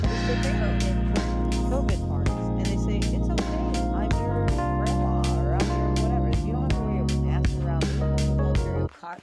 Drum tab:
CC |x-----|------|------|------|
HH |-xxxxx|xxxxxx|xxxxxx|xxxxxx|
SD |---o--|---o--|---o--|---o--|
BD |o----o|o----o|o----o|o-o--o|